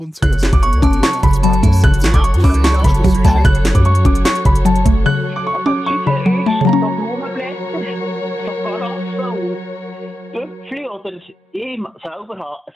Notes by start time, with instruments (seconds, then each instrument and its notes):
0.22 808-style bass F#1, synth pluck C#3, string section F#3 F#4 A4 C#5, grand piano F#6, kick, closed hi-hat
0.33 closed hi-hat
0.43 snare, clap, closed hi-hat
0.53 808-style bass F#1, grand piano D6, kick, closed hi-hat
0.63 synth bell C#6, grand piano C#6, closed hi-hat
0.73 808-style bass C#2, closed hi-hat
0.82 808-style bass F#1, synth pluck C#4, synth bell A5, grand piano D6, kick, closed hi-hat
0.93 closed hi-hat
1.03 grand piano C#6, snare, clap, closed hi-hat
1.13 closed hi-hat
1.23 808-style bass F#1, synth pluck C#3, grand piano B5, kick, closed hi-hat
1.33 closed hi-hat
1.43 synth pluck F#3, grand piano A5, synth bell B5, closed hi-hat
1.53 closed hi-hat
1.63 808-style bass F#2, synth pluck A3, synth bell A5, kick, closed hi-hat
1.83 808-style bass F#1, synth pluck C#3, grand piano F#6, kick, closed hi-hat
1.94 closed hi-hat
2.04 808-style bass A1, synth bell C#6, snare, clap, closed hi-hat
2.14 808-style bass F#1, grand piano D6, kick, closed hi-hat
2.24 grand piano C#6, closed hi-hat
2.34 808-style bass F#2, closed hi-hat
2.44 808-style bass C#2, synth pluck C#4, synth bell B5, grand piano D6, kick, closed hi-hat, open hi-hat
2.54 closed hi-hat
2.64 synth bell A5, grand piano C#6, snare, clap, closed hi-hat
2.74 closed hi-hat
2.84 808-style bass F#1, synth pluck C#3, grand piano B5, kick, closed hi-hat
2.94 closed hi-hat
3.04 808-style bass F#1, synth pluck F#3, kick, closed hi-hat
3.15 closed hi-hat
3.25 808-style bass C#2, synth pluck A3, grand piano A5, synth bell B5, kick, closed hi-hat
3.44 808-style bass F#1, synth pluck C#3, grand piano F#6, kick, closed hi-hat
3.55 closed hi-hat
3.65 snare, clap, closed hi-hat
3.75 808-style bass F#2, grand piano D6, kick, closed hi-hat
3.85 grand piano C#6, closed hi-hat
3.95 closed hi-hat
4.05 808-style bass F#1, synth pluck C#4, grand piano D6, kick, closed hi-hat
4.15 closed hi-hat
4.25 grand piano C#6, snare, clap, closed hi-hat
4.35 closed hi-hat
4.45 808-style bass F#1, synth pluck C#3, grand piano B5, kick, closed hi-hat
4.55 closed hi-hat
4.65 synth pluck F#3, grand piano A5, closed hi-hat
4.76 closed hi-hat
4.86 808-style bass F#1, synth pluck A3, kick, closed hi-hat
5.06 synth pluck C#3, grand piano F#6
5.36 grand piano D6
5.47 grand piano C#6
5.66 synth pluck C#4, grand piano D6
5.86 grand piano C#6
6.07 synth pluck C#3, grand piano B5
6.26 synth pluck F#3
6.46 synth pluck A3, grand piano A5
6.61 synth pluck C#3
6.65 synth pluck F#3, string section F#3 F#4 A#4 C#5, grand piano A#5
6.69 synth pluck A#3
6.73 synth pluck C#4